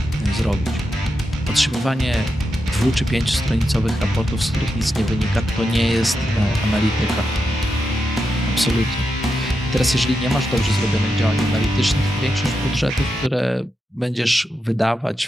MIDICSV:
0, 0, Header, 1, 5, 480
1, 0, Start_track
1, 0, Tempo, 535236
1, 117, Time_signature, 4, 2, 24, 8
1, 11892, End_track
2, 0, Start_track
2, 0, Title_t, "Distorted electric guitar"
2, 0, Program_c, 0, 30
2, 5883, Note_on_c, 0, 38, 92
2, 5892, Note_on_c, 0, 45, 102
2, 5905, Note_on_c, 0, 50, 103
2, 7073, Note_off_c, 0, 38, 0
2, 7078, Note_off_c, 0, 45, 0
2, 7079, Note_off_c, 0, 50, 0
2, 7090, Note_on_c, 0, 50, 99
2, 7103, Note_on_c, 0, 45, 81
2, 7109, Note_on_c, 0, 38, 75
2, 7316, Note_off_c, 0, 50, 0
2, 7323, Note_off_c, 0, 38, 0
2, 7323, Note_off_c, 0, 45, 0
2, 7334, Note_on_c, 0, 38, 86
2, 7349, Note_on_c, 0, 45, 84
2, 7357, Note_on_c, 0, 50, 83
2, 7798, Note_off_c, 0, 38, 0
2, 7805, Note_off_c, 0, 45, 0
2, 7809, Note_off_c, 0, 50, 0
2, 7818, Note_on_c, 0, 48, 92
2, 7826, Note_on_c, 0, 55, 103
2, 7836, Note_on_c, 0, 60, 120
2, 8998, Note_off_c, 0, 48, 0
2, 9002, Note_off_c, 0, 55, 0
2, 9007, Note_off_c, 0, 60, 0
2, 9017, Note_on_c, 0, 60, 87
2, 9030, Note_on_c, 0, 55, 79
2, 9035, Note_on_c, 0, 48, 79
2, 9238, Note_off_c, 0, 60, 0
2, 9244, Note_off_c, 0, 48, 0
2, 9244, Note_off_c, 0, 55, 0
2, 9255, Note_on_c, 0, 48, 82
2, 9266, Note_on_c, 0, 55, 93
2, 9272, Note_on_c, 0, 60, 98
2, 9476, Note_off_c, 0, 48, 0
2, 9482, Note_off_c, 0, 55, 0
2, 9484, Note_on_c, 0, 43, 92
2, 9485, Note_off_c, 0, 60, 0
2, 9493, Note_on_c, 0, 50, 107
2, 9501, Note_on_c, 0, 55, 105
2, 10667, Note_off_c, 0, 43, 0
2, 10672, Note_off_c, 0, 50, 0
2, 10676, Note_off_c, 0, 55, 0
2, 10689, Note_on_c, 0, 43, 68
2, 10698, Note_on_c, 0, 50, 73
2, 10713, Note_on_c, 0, 55, 87
2, 10911, Note_off_c, 0, 43, 0
2, 10915, Note_off_c, 0, 50, 0
2, 10916, Note_off_c, 0, 55, 0
2, 10927, Note_on_c, 0, 55, 99
2, 10938, Note_on_c, 0, 50, 78
2, 10950, Note_on_c, 0, 43, 77
2, 11388, Note_off_c, 0, 55, 0
2, 11394, Note_off_c, 0, 50, 0
2, 11400, Note_off_c, 0, 43, 0
2, 11650, Note_on_c, 0, 45, 84
2, 11666, Note_on_c, 0, 52, 107
2, 11672, Note_on_c, 0, 57, 99
2, 11892, Note_off_c, 0, 45, 0
2, 11892, Note_off_c, 0, 52, 0
2, 11892, Note_off_c, 0, 57, 0
2, 11892, End_track
3, 0, Start_track
3, 0, Title_t, "Distorted electric guitar"
3, 0, Program_c, 1, 30
3, 0, Note_on_c, 1, 38, 69
3, 110, Note_off_c, 1, 38, 0
3, 121, Note_on_c, 1, 38, 63
3, 237, Note_off_c, 1, 38, 0
3, 241, Note_on_c, 1, 48, 82
3, 352, Note_off_c, 1, 48, 0
3, 360, Note_on_c, 1, 38, 68
3, 465, Note_off_c, 1, 38, 0
3, 475, Note_on_c, 1, 38, 68
3, 669, Note_off_c, 1, 38, 0
3, 715, Note_on_c, 1, 38, 57
3, 827, Note_off_c, 1, 38, 0
3, 830, Note_on_c, 1, 43, 96
3, 947, Note_off_c, 1, 43, 0
3, 952, Note_on_c, 1, 38, 64
3, 1062, Note_off_c, 1, 38, 0
3, 1073, Note_on_c, 1, 38, 67
3, 1178, Note_off_c, 1, 38, 0
3, 1189, Note_on_c, 1, 38, 73
3, 1314, Note_off_c, 1, 38, 0
3, 1316, Note_on_c, 1, 50, 92
3, 1431, Note_off_c, 1, 50, 0
3, 1794, Note_on_c, 1, 38, 70
3, 1911, Note_off_c, 1, 38, 0
3, 1915, Note_on_c, 1, 48, 92
3, 2031, Note_off_c, 1, 48, 0
3, 2037, Note_on_c, 1, 38, 74
3, 2159, Note_off_c, 1, 38, 0
3, 2169, Note_on_c, 1, 38, 68
3, 2265, Note_off_c, 1, 38, 0
3, 2275, Note_on_c, 1, 38, 76
3, 2391, Note_off_c, 1, 38, 0
3, 2401, Note_on_c, 1, 38, 97
3, 2513, Note_off_c, 1, 38, 0
3, 2523, Note_on_c, 1, 38, 71
3, 2628, Note_off_c, 1, 38, 0
3, 2639, Note_on_c, 1, 38, 69
3, 2749, Note_off_c, 1, 38, 0
3, 2759, Note_on_c, 1, 38, 63
3, 2876, Note_off_c, 1, 38, 0
3, 2887, Note_on_c, 1, 38, 68
3, 3000, Note_off_c, 1, 38, 0
3, 3004, Note_on_c, 1, 48, 109
3, 3117, Note_off_c, 1, 48, 0
3, 3121, Note_on_c, 1, 38, 69
3, 3227, Note_off_c, 1, 38, 0
3, 3238, Note_on_c, 1, 38, 66
3, 3346, Note_off_c, 1, 38, 0
3, 3356, Note_on_c, 1, 38, 65
3, 3553, Note_off_c, 1, 38, 0
3, 3600, Note_on_c, 1, 43, 103
3, 3705, Note_off_c, 1, 43, 0
3, 3709, Note_on_c, 1, 38, 70
3, 3818, Note_off_c, 1, 38, 0
3, 3829, Note_on_c, 1, 38, 63
3, 3939, Note_off_c, 1, 38, 0
3, 3950, Note_on_c, 1, 38, 69
3, 4066, Note_off_c, 1, 38, 0
3, 4070, Note_on_c, 1, 48, 88
3, 4191, Note_off_c, 1, 48, 0
3, 4194, Note_on_c, 1, 38, 64
3, 4295, Note_off_c, 1, 38, 0
3, 4306, Note_on_c, 1, 38, 67
3, 4509, Note_off_c, 1, 38, 0
3, 4551, Note_on_c, 1, 38, 59
3, 4676, Note_off_c, 1, 38, 0
3, 4680, Note_on_c, 1, 43, 101
3, 4789, Note_off_c, 1, 43, 0
3, 4792, Note_on_c, 1, 38, 70
3, 4909, Note_off_c, 1, 38, 0
3, 4913, Note_on_c, 1, 45, 106
3, 5148, Note_off_c, 1, 45, 0
3, 5152, Note_on_c, 1, 43, 95
3, 5273, Note_off_c, 1, 43, 0
3, 5276, Note_on_c, 1, 40, 94
3, 5393, Note_off_c, 1, 40, 0
3, 5396, Note_on_c, 1, 41, 78
3, 5516, Note_off_c, 1, 41, 0
3, 5524, Note_on_c, 1, 48, 90
3, 5640, Note_off_c, 1, 48, 0
3, 5644, Note_on_c, 1, 46, 91
3, 5881, Note_off_c, 1, 46, 0
3, 5886, Note_on_c, 1, 38, 93
3, 5896, Note_on_c, 1, 45, 98
3, 5908, Note_on_c, 1, 50, 90
3, 7794, Note_off_c, 1, 38, 0
3, 7799, Note_off_c, 1, 45, 0
3, 7805, Note_off_c, 1, 50, 0
3, 7813, Note_on_c, 1, 48, 90
3, 7820, Note_on_c, 1, 55, 105
3, 7827, Note_on_c, 1, 60, 113
3, 9474, Note_off_c, 1, 48, 0
3, 9477, Note_off_c, 1, 55, 0
3, 9481, Note_off_c, 1, 60, 0
3, 9485, Note_on_c, 1, 43, 92
3, 9496, Note_on_c, 1, 50, 96
3, 9505, Note_on_c, 1, 55, 107
3, 11385, Note_off_c, 1, 43, 0
3, 11390, Note_off_c, 1, 50, 0
3, 11395, Note_off_c, 1, 55, 0
3, 11635, Note_on_c, 1, 45, 90
3, 11647, Note_on_c, 1, 52, 103
3, 11652, Note_on_c, 1, 57, 91
3, 11892, Note_off_c, 1, 45, 0
3, 11892, Note_off_c, 1, 52, 0
3, 11892, Note_off_c, 1, 57, 0
3, 11892, End_track
4, 0, Start_track
4, 0, Title_t, "Picked electric bass"
4, 0, Program_c, 2, 34
4, 0, Note_on_c, 2, 26, 74
4, 104, Note_off_c, 2, 26, 0
4, 110, Note_on_c, 2, 26, 72
4, 225, Note_off_c, 2, 26, 0
4, 231, Note_on_c, 2, 36, 83
4, 346, Note_off_c, 2, 36, 0
4, 353, Note_on_c, 2, 26, 74
4, 467, Note_off_c, 2, 26, 0
4, 473, Note_on_c, 2, 26, 82
4, 699, Note_off_c, 2, 26, 0
4, 711, Note_on_c, 2, 26, 81
4, 826, Note_off_c, 2, 26, 0
4, 831, Note_on_c, 2, 31, 78
4, 946, Note_off_c, 2, 31, 0
4, 959, Note_on_c, 2, 26, 79
4, 1071, Note_off_c, 2, 26, 0
4, 1075, Note_on_c, 2, 26, 73
4, 1189, Note_off_c, 2, 26, 0
4, 1195, Note_on_c, 2, 26, 83
4, 1309, Note_off_c, 2, 26, 0
4, 1313, Note_on_c, 2, 38, 82
4, 1428, Note_off_c, 2, 38, 0
4, 1798, Note_on_c, 2, 26, 76
4, 1911, Note_off_c, 2, 26, 0
4, 1919, Note_on_c, 2, 36, 87
4, 2029, Note_off_c, 2, 36, 0
4, 2034, Note_on_c, 2, 26, 74
4, 2149, Note_off_c, 2, 26, 0
4, 2156, Note_on_c, 2, 26, 75
4, 2270, Note_off_c, 2, 26, 0
4, 2278, Note_on_c, 2, 26, 74
4, 2392, Note_off_c, 2, 26, 0
4, 2405, Note_on_c, 2, 26, 97
4, 2513, Note_off_c, 2, 26, 0
4, 2518, Note_on_c, 2, 26, 77
4, 2632, Note_off_c, 2, 26, 0
4, 2641, Note_on_c, 2, 26, 78
4, 2751, Note_off_c, 2, 26, 0
4, 2756, Note_on_c, 2, 26, 66
4, 2869, Note_off_c, 2, 26, 0
4, 2874, Note_on_c, 2, 26, 85
4, 2990, Note_off_c, 2, 26, 0
4, 2997, Note_on_c, 2, 36, 90
4, 3112, Note_off_c, 2, 36, 0
4, 3120, Note_on_c, 2, 26, 80
4, 3234, Note_off_c, 2, 26, 0
4, 3245, Note_on_c, 2, 26, 73
4, 3354, Note_off_c, 2, 26, 0
4, 3359, Note_on_c, 2, 26, 78
4, 3586, Note_off_c, 2, 26, 0
4, 3602, Note_on_c, 2, 31, 92
4, 3709, Note_off_c, 2, 31, 0
4, 3714, Note_on_c, 2, 26, 77
4, 3832, Note_off_c, 2, 26, 0
4, 3842, Note_on_c, 2, 26, 73
4, 3956, Note_off_c, 2, 26, 0
4, 3960, Note_on_c, 2, 26, 70
4, 4075, Note_off_c, 2, 26, 0
4, 4080, Note_on_c, 2, 36, 86
4, 4192, Note_off_c, 2, 36, 0
4, 4198, Note_on_c, 2, 26, 67
4, 4307, Note_off_c, 2, 26, 0
4, 4312, Note_on_c, 2, 26, 78
4, 4543, Note_off_c, 2, 26, 0
4, 4553, Note_on_c, 2, 26, 68
4, 4672, Note_off_c, 2, 26, 0
4, 4680, Note_on_c, 2, 31, 82
4, 4796, Note_off_c, 2, 31, 0
4, 4800, Note_on_c, 2, 26, 69
4, 4914, Note_off_c, 2, 26, 0
4, 4920, Note_on_c, 2, 33, 83
4, 5148, Note_off_c, 2, 33, 0
4, 5162, Note_on_c, 2, 31, 93
4, 5268, Note_off_c, 2, 31, 0
4, 5274, Note_on_c, 2, 28, 88
4, 5388, Note_off_c, 2, 28, 0
4, 5393, Note_on_c, 2, 29, 90
4, 5513, Note_off_c, 2, 29, 0
4, 5520, Note_on_c, 2, 36, 85
4, 5637, Note_off_c, 2, 36, 0
4, 5656, Note_on_c, 2, 34, 82
4, 5871, Note_off_c, 2, 34, 0
4, 5877, Note_on_c, 2, 26, 93
4, 6031, Note_off_c, 2, 26, 0
4, 6129, Note_on_c, 2, 26, 76
4, 6280, Note_off_c, 2, 26, 0
4, 6372, Note_on_c, 2, 26, 97
4, 6522, Note_off_c, 2, 26, 0
4, 6596, Note_on_c, 2, 26, 95
4, 6751, Note_off_c, 2, 26, 0
4, 6837, Note_on_c, 2, 26, 93
4, 6991, Note_off_c, 2, 26, 0
4, 7086, Note_on_c, 2, 26, 89
4, 7238, Note_off_c, 2, 26, 0
4, 7323, Note_on_c, 2, 35, 93
4, 7625, Note_off_c, 2, 35, 0
4, 7801, Note_on_c, 2, 36, 97
4, 7954, Note_off_c, 2, 36, 0
4, 8050, Note_on_c, 2, 36, 79
4, 8200, Note_off_c, 2, 36, 0
4, 8288, Note_on_c, 2, 36, 103
4, 8438, Note_off_c, 2, 36, 0
4, 8524, Note_on_c, 2, 36, 88
4, 8676, Note_off_c, 2, 36, 0
4, 8764, Note_on_c, 2, 36, 91
4, 9065, Note_off_c, 2, 36, 0
4, 9243, Note_on_c, 2, 36, 105
4, 9394, Note_off_c, 2, 36, 0
4, 9484, Note_on_c, 2, 31, 82
4, 9635, Note_off_c, 2, 31, 0
4, 9728, Note_on_c, 2, 31, 90
4, 9877, Note_off_c, 2, 31, 0
4, 9968, Note_on_c, 2, 31, 88
4, 10117, Note_off_c, 2, 31, 0
4, 10205, Note_on_c, 2, 31, 96
4, 10354, Note_off_c, 2, 31, 0
4, 10440, Note_on_c, 2, 31, 87
4, 10591, Note_off_c, 2, 31, 0
4, 10682, Note_on_c, 2, 31, 98
4, 10832, Note_off_c, 2, 31, 0
4, 10918, Note_on_c, 2, 31, 94
4, 11068, Note_off_c, 2, 31, 0
4, 11165, Note_on_c, 2, 34, 98
4, 11462, Note_off_c, 2, 34, 0
4, 11640, Note_on_c, 2, 33, 101
4, 11789, Note_off_c, 2, 33, 0
4, 11892, End_track
5, 0, Start_track
5, 0, Title_t, "Drums"
5, 109, Note_on_c, 9, 51, 85
5, 112, Note_on_c, 9, 36, 80
5, 199, Note_off_c, 9, 51, 0
5, 201, Note_off_c, 9, 36, 0
5, 230, Note_on_c, 9, 36, 79
5, 320, Note_off_c, 9, 36, 0
5, 348, Note_on_c, 9, 51, 70
5, 352, Note_on_c, 9, 36, 81
5, 438, Note_off_c, 9, 51, 0
5, 441, Note_off_c, 9, 36, 0
5, 472, Note_on_c, 9, 36, 77
5, 562, Note_off_c, 9, 36, 0
5, 589, Note_on_c, 9, 51, 87
5, 597, Note_on_c, 9, 38, 105
5, 679, Note_off_c, 9, 51, 0
5, 687, Note_off_c, 9, 38, 0
5, 712, Note_on_c, 9, 36, 97
5, 802, Note_off_c, 9, 36, 0
5, 827, Note_on_c, 9, 51, 64
5, 833, Note_on_c, 9, 36, 77
5, 917, Note_off_c, 9, 51, 0
5, 923, Note_off_c, 9, 36, 0
5, 954, Note_on_c, 9, 36, 71
5, 1043, Note_off_c, 9, 36, 0
5, 1069, Note_on_c, 9, 51, 96
5, 1074, Note_on_c, 9, 36, 92
5, 1158, Note_off_c, 9, 51, 0
5, 1163, Note_off_c, 9, 36, 0
5, 1195, Note_on_c, 9, 36, 71
5, 1284, Note_off_c, 9, 36, 0
5, 1315, Note_on_c, 9, 36, 79
5, 1317, Note_on_c, 9, 51, 74
5, 1404, Note_off_c, 9, 36, 0
5, 1406, Note_off_c, 9, 51, 0
5, 1555, Note_on_c, 9, 51, 93
5, 1563, Note_on_c, 9, 38, 117
5, 1645, Note_off_c, 9, 51, 0
5, 1653, Note_off_c, 9, 38, 0
5, 1795, Note_on_c, 9, 36, 78
5, 1795, Note_on_c, 9, 51, 61
5, 1885, Note_off_c, 9, 36, 0
5, 1885, Note_off_c, 9, 51, 0
5, 1918, Note_on_c, 9, 36, 99
5, 1930, Note_on_c, 9, 38, 35
5, 2008, Note_off_c, 9, 36, 0
5, 2020, Note_off_c, 9, 38, 0
5, 2039, Note_on_c, 9, 36, 83
5, 2041, Note_on_c, 9, 51, 83
5, 2128, Note_off_c, 9, 36, 0
5, 2131, Note_off_c, 9, 51, 0
5, 2158, Note_on_c, 9, 36, 75
5, 2247, Note_off_c, 9, 36, 0
5, 2279, Note_on_c, 9, 36, 81
5, 2282, Note_on_c, 9, 51, 61
5, 2369, Note_off_c, 9, 36, 0
5, 2372, Note_off_c, 9, 51, 0
5, 2400, Note_on_c, 9, 36, 84
5, 2490, Note_off_c, 9, 36, 0
5, 2521, Note_on_c, 9, 51, 102
5, 2529, Note_on_c, 9, 38, 111
5, 2610, Note_off_c, 9, 51, 0
5, 2618, Note_off_c, 9, 38, 0
5, 2637, Note_on_c, 9, 36, 93
5, 2726, Note_off_c, 9, 36, 0
5, 2757, Note_on_c, 9, 36, 76
5, 2760, Note_on_c, 9, 51, 59
5, 2847, Note_off_c, 9, 36, 0
5, 2849, Note_off_c, 9, 51, 0
5, 2876, Note_on_c, 9, 36, 73
5, 2966, Note_off_c, 9, 36, 0
5, 2997, Note_on_c, 9, 36, 92
5, 3000, Note_on_c, 9, 51, 88
5, 3087, Note_off_c, 9, 36, 0
5, 3089, Note_off_c, 9, 51, 0
5, 3120, Note_on_c, 9, 36, 75
5, 3209, Note_off_c, 9, 36, 0
5, 3241, Note_on_c, 9, 36, 85
5, 3247, Note_on_c, 9, 51, 63
5, 3331, Note_off_c, 9, 36, 0
5, 3336, Note_off_c, 9, 51, 0
5, 3358, Note_on_c, 9, 36, 78
5, 3448, Note_off_c, 9, 36, 0
5, 3481, Note_on_c, 9, 51, 84
5, 3489, Note_on_c, 9, 38, 114
5, 3571, Note_off_c, 9, 51, 0
5, 3579, Note_off_c, 9, 38, 0
5, 3601, Note_on_c, 9, 36, 109
5, 3690, Note_off_c, 9, 36, 0
5, 3719, Note_on_c, 9, 36, 71
5, 3723, Note_on_c, 9, 51, 60
5, 3809, Note_off_c, 9, 36, 0
5, 3813, Note_off_c, 9, 51, 0
5, 3838, Note_on_c, 9, 36, 86
5, 3928, Note_off_c, 9, 36, 0
5, 3958, Note_on_c, 9, 36, 77
5, 3961, Note_on_c, 9, 51, 71
5, 4048, Note_off_c, 9, 36, 0
5, 4051, Note_off_c, 9, 51, 0
5, 4077, Note_on_c, 9, 36, 80
5, 4167, Note_off_c, 9, 36, 0
5, 4196, Note_on_c, 9, 36, 82
5, 4199, Note_on_c, 9, 51, 62
5, 4286, Note_off_c, 9, 36, 0
5, 4289, Note_off_c, 9, 51, 0
5, 4316, Note_on_c, 9, 36, 78
5, 4324, Note_on_c, 9, 38, 27
5, 4406, Note_off_c, 9, 36, 0
5, 4414, Note_off_c, 9, 38, 0
5, 4439, Note_on_c, 9, 51, 92
5, 4447, Note_on_c, 9, 38, 107
5, 4529, Note_off_c, 9, 51, 0
5, 4537, Note_off_c, 9, 38, 0
5, 4556, Note_on_c, 9, 36, 88
5, 4646, Note_off_c, 9, 36, 0
5, 4676, Note_on_c, 9, 51, 64
5, 4678, Note_on_c, 9, 36, 86
5, 4766, Note_off_c, 9, 51, 0
5, 4767, Note_off_c, 9, 36, 0
5, 4799, Note_on_c, 9, 36, 72
5, 4888, Note_off_c, 9, 36, 0
5, 4919, Note_on_c, 9, 36, 91
5, 4923, Note_on_c, 9, 51, 86
5, 5009, Note_off_c, 9, 36, 0
5, 5012, Note_off_c, 9, 51, 0
5, 5160, Note_on_c, 9, 36, 112
5, 5164, Note_on_c, 9, 51, 78
5, 5249, Note_off_c, 9, 36, 0
5, 5254, Note_off_c, 9, 51, 0
5, 5406, Note_on_c, 9, 38, 59
5, 5496, Note_off_c, 9, 38, 0
5, 5512, Note_on_c, 9, 48, 61
5, 5602, Note_off_c, 9, 48, 0
5, 5635, Note_on_c, 9, 45, 81
5, 5725, Note_off_c, 9, 45, 0
5, 5760, Note_on_c, 9, 43, 95
5, 5849, Note_off_c, 9, 43, 0
5, 5872, Note_on_c, 9, 46, 57
5, 5876, Note_on_c, 9, 36, 104
5, 5962, Note_off_c, 9, 46, 0
5, 5966, Note_off_c, 9, 36, 0
5, 6356, Note_on_c, 9, 46, 61
5, 6364, Note_on_c, 9, 38, 121
5, 6445, Note_off_c, 9, 46, 0
5, 6453, Note_off_c, 9, 38, 0
5, 6599, Note_on_c, 9, 36, 88
5, 6689, Note_off_c, 9, 36, 0
5, 6837, Note_on_c, 9, 46, 55
5, 6840, Note_on_c, 9, 36, 105
5, 6927, Note_off_c, 9, 46, 0
5, 6930, Note_off_c, 9, 36, 0
5, 7322, Note_on_c, 9, 46, 67
5, 7330, Note_on_c, 9, 38, 127
5, 7412, Note_off_c, 9, 46, 0
5, 7420, Note_off_c, 9, 38, 0
5, 7690, Note_on_c, 9, 38, 40
5, 7780, Note_off_c, 9, 38, 0
5, 7795, Note_on_c, 9, 46, 64
5, 7802, Note_on_c, 9, 36, 117
5, 7885, Note_off_c, 9, 46, 0
5, 7892, Note_off_c, 9, 36, 0
5, 8278, Note_on_c, 9, 46, 67
5, 8287, Note_on_c, 9, 38, 120
5, 8368, Note_off_c, 9, 46, 0
5, 8376, Note_off_c, 9, 38, 0
5, 8523, Note_on_c, 9, 36, 90
5, 8613, Note_off_c, 9, 36, 0
5, 8765, Note_on_c, 9, 36, 103
5, 8766, Note_on_c, 9, 46, 66
5, 8855, Note_off_c, 9, 36, 0
5, 8856, Note_off_c, 9, 46, 0
5, 9239, Note_on_c, 9, 46, 74
5, 9247, Note_on_c, 9, 38, 121
5, 9329, Note_off_c, 9, 46, 0
5, 9337, Note_off_c, 9, 38, 0
5, 9480, Note_on_c, 9, 49, 110
5, 9485, Note_on_c, 9, 36, 106
5, 9570, Note_off_c, 9, 49, 0
5, 9574, Note_off_c, 9, 36, 0
5, 9609, Note_on_c, 9, 38, 36
5, 9699, Note_off_c, 9, 38, 0
5, 10205, Note_on_c, 9, 46, 62
5, 10213, Note_on_c, 9, 38, 107
5, 10295, Note_off_c, 9, 46, 0
5, 10303, Note_off_c, 9, 38, 0
5, 10440, Note_on_c, 9, 36, 82
5, 10530, Note_off_c, 9, 36, 0
5, 10681, Note_on_c, 9, 36, 109
5, 10683, Note_on_c, 9, 46, 66
5, 10771, Note_off_c, 9, 36, 0
5, 10773, Note_off_c, 9, 46, 0
5, 10808, Note_on_c, 9, 38, 31
5, 10897, Note_off_c, 9, 38, 0
5, 11162, Note_on_c, 9, 46, 64
5, 11170, Note_on_c, 9, 38, 108
5, 11252, Note_off_c, 9, 46, 0
5, 11260, Note_off_c, 9, 38, 0
5, 11635, Note_on_c, 9, 46, 57
5, 11637, Note_on_c, 9, 36, 123
5, 11725, Note_off_c, 9, 46, 0
5, 11726, Note_off_c, 9, 36, 0
5, 11892, End_track
0, 0, End_of_file